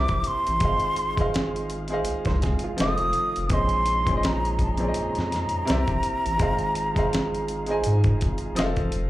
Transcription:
0.00 0.57 C3 medium
0.00 0.61 C3 medium
0.00 0.61 A#3 medium
0.00 0.57 C4 medium
0.00 0.61 E4 medium
0.00 0.58 A#4 medium
0.00 0.58 D5 medium
0.00 0.59 E5 medium
0.00 0.29 D6 loud
0.08 0.23 A#1 medium
0.08 kick medium
0.08 closed hi-hat soft
0.24 1.71 C6 loud
0.24 closed hi-hat medium
0.47 0.60 A1 medium
0.47 closed hi-hat soft
0.60 2.02 G#1 loud
0.60 3.48 D#3 medium
0.60 1.13 G#3 medium
0.60 2.76 G#3 medium
0.60 3.48 F4 medium
0.60 1.14 G#4 medium
0.60 1.14 C5 medium
0.60 1.15 D#5 medium
0.60 kick loud
0.60 closed hi-hat medium
0.65 1.15 F5 medium
0.80 closed hi-hat soft
0.96 closed hi-hat medium
1.17 1.84 G#3 medium
1.17 1.85 G#4 medium
1.17 1.85 C5 medium
1.17 1.86 D#5 medium
1.17 kick medium
1.17 closed hi-hat medium
1.21 1.86 F5 loud
1.34 snare loud
1.34 closed hi-hat medium
1.56 closed hi-hat soft
1.70 closed hi-hat medium
1.88 2.78 G#3 medium
1.88 2.77 G#4 medium
1.88 2.79 C5 medium
1.88 closed hi-hat soft
1.93 2.79 D#5 medium
1.93 2.80 F5 loud
2.05 2.16 C2 soft
2.05 closed hi-hat medium
2.25 2.56 C2 medium
2.25 2.42 D#4 medium
2.25 2.41 C5 medium
2.25 kick medium
2.25 snare soft
2.25 closed hi-hat soft
2.42 2.62 C4 medium
2.42 2.62 G#4 medium
2.42 kick medium
2.42 snare soft
2.42 closed hi-hat medium
2.59 closed hi-hat soft
2.64 2.98 G#3 medium
2.64 2.97 F4 medium
2.77 2.96 F1 loud
2.77 3.45 F3 medium
2.77 3.50 A3 medium
2.77 3.46 C4 medium
2.77 2.86 G#4 medium
2.77 3.47 D#5 medium
2.77 3.55 D#6 loud
2.77 snare loud
2.77 closed hi-hat medium
2.82 3.48 F5 medium
2.86 3.50 A4 medium
2.98 closed hi-hat soft
3.02 3.13 F1 medium
3.13 closed hi-hat medium
3.36 3.49 F1 medium
3.36 closed hi-hat soft
3.49 4.92 A#1 loud
3.49 4.02 A#2 medium
3.49 5.66 C#3 medium
3.49 4.02 F3 medium
3.49 5.66 G#3 medium
3.49 4.03 C4 medium
3.49 4.03 C#4 medium
3.49 5.66 D#4 medium
3.49 4.04 G#4 medium
3.49 5.66 C5 medium
3.49 kick loud
3.49 closed hi-hat medium
3.53 4.04 D#5 medium
3.53 4.27 C6 loud
3.69 closed hi-hat soft
3.86 closed hi-hat medium
4.05 4.73 A#2 medium
4.05 4.74 F3 medium
4.05 4.74 C4 medium
4.05 4.74 C#4 medium
4.05 4.75 G#4 medium
4.05 kick medium
4.05 closed hi-hat medium
4.10 4.14 D5 medium
4.17 4.79 D#5 medium
4.23 4.60 A#5 medium
4.23 snare loud
4.23 closed hi-hat medium
4.45 closed hi-hat soft
4.59 8.54 A#5 medium
4.59 kick medium
4.59 closed hi-hat medium
4.77 5.66 A#2 medium
4.77 5.67 F3 medium
4.77 5.65 C4 medium
4.77 5.68 C#4 medium
4.77 5.68 G#4 medium
4.77 closed hi-hat soft
4.82 4.87 D5 medium
4.88 5.72 D#5 medium
4.94 5.05 F2 soft
4.94 closed hi-hat medium
5.15 5.46 F2 medium
5.15 snare soft
5.15 closed hi-hat soft
5.32 snare soft
5.32 closed hi-hat medium
5.49 closed hi-hat soft
5.65 6.34 C3 loud
5.65 6.39 C3 medium
5.65 6.39 A#3 medium
5.65 6.35 C4 medium
5.65 6.39 E4 medium
5.65 6.36 A#4 medium
5.65 6.36 D5 medium
5.65 closed hi-hat medium
5.70 5.85 C2 loud
5.70 6.37 E5 loud
5.70 snare loud
5.87 6.01 A#1 medium
5.87 kick medium
5.87 closed hi-hat soft
6.03 closed hi-hat medium
6.26 6.38 A1 medium
6.26 closed hi-hat medium
6.38 7.81 G#1 loud
6.38 9.09 D#3 medium
6.38 6.91 G#3 medium
6.38 8.55 G#3 medium
6.38 9.09 F4 medium
6.38 6.92 G#4 medium
6.38 6.92 C5 medium
6.38 6.93 D#5 medium
6.38 kick loud
6.38 closed hi-hat medium
6.43 6.94 F5 medium
6.59 closed hi-hat soft
6.75 closed hi-hat medium
6.94 7.62 G#3 medium
6.94 7.63 G#4 medium
6.94 7.63 C5 medium
6.94 7.64 D#5 medium
6.94 kick medium
6.94 closed hi-hat medium
6.99 7.64 F5 medium
7.13 snare loud
7.13 closed hi-hat medium
7.35 closed hi-hat soft
7.48 closed hi-hat medium
7.66 8.56 G#3 medium
7.66 8.56 G#4 medium
7.66 8.57 C5 medium
7.66 8.57 D#5 medium
7.66 closed hi-hat soft
7.72 8.58 G#5 medium
7.84 8.15 G#2 loud
7.84 closed hi-hat medium
8.04 kick medium
8.04 closed hi-hat soft
8.21 8.52 G#1 medium
8.21 kick medium
8.21 closed hi-hat medium
8.38 closed hi-hat soft
8.55 8.74 F1 loud
8.55 9.09 F3 medium
8.55 9.09 A3 medium
8.55 9.09 C4 medium
8.55 8.64 G#4 medium
8.55 9.09 D#5 medium
8.55 9.09 D#6 loud
8.55 snare loud
8.55 closed hi-hat medium
8.60 9.09 F5 loud
8.64 9.09 A4 medium
8.76 8.90 A1 loud
8.76 kick medium
8.76 closed hi-hat soft
8.92 9.09 F1 loud
8.92 closed hi-hat medium

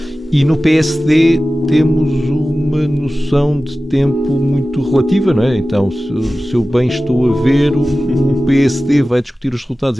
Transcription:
0.00 0.42 B3 medium
0.00 0.43 D#4 medium
0.00 0.42 F#4 medium
0.00 0.42 B4 medium
0.40 0.73 D3 medium
0.40 0.74 C4 medium
0.40 0.74 E4 medium
0.40 0.74 F4 medium
0.40 0.74 A4 medium
0.81 1.10 D3 medium
0.81 1.10 C4 medium
0.81 1.11 E4 medium
0.81 1.11 F4 medium
0.81 1.11 A4 medium
1.21 1.51 C#3 medium
1.21 1.51 B3 medium
1.21 1.51 D#4 medium
1.21 1.51 E4 medium
1.21 1.52 G#4 medium
1.62 2.75 C#3 medium
1.62 2.75 B3 medium
1.62 2.76 D#4 medium
1.62 2.76 E4 medium
1.62 1.70 G4 medium
1.70 2.80 G#4 medium
4.04 4.71 B3 medium
4.04 4.71 D#4 medium
4.04 4.71 F#4 medium
4.04 4.72 G#4 medium
4.85 5.99 B3 medium
4.85 5.99 D#4 medium
4.85 5.99 F#4 medium
4.85 4.94 G4 medium
4.94 6.03 G#4 medium
6.88 7.21 D3 medium
6.88 7.21 C4 medium
6.88 7.22 E4 medium
6.88 7.22 F4 medium
6.88 7.22 A4 medium
6.88 7.26 E5 medium
7.28 7.58 D3 medium
7.28 7.58 C4 medium
7.28 7.58 E4 medium
7.28 7.59 F4 medium
7.28 7.59 A4 medium
7.28 7.67 B5 medium
7.68 7.98 C#3 medium
7.68 7.98 B3 medium
7.68 7.99 D#4 medium
7.68 7.99 E4 medium
7.68 7.99 G#4 medium
8.09 9.08 C#3 medium
8.09 9.08 B3 medium
8.09 9.08 D#4 medium
8.09 9.08 E4 medium
8.09 8.18 F#4 medium
8.18 9.08 G#4 medium

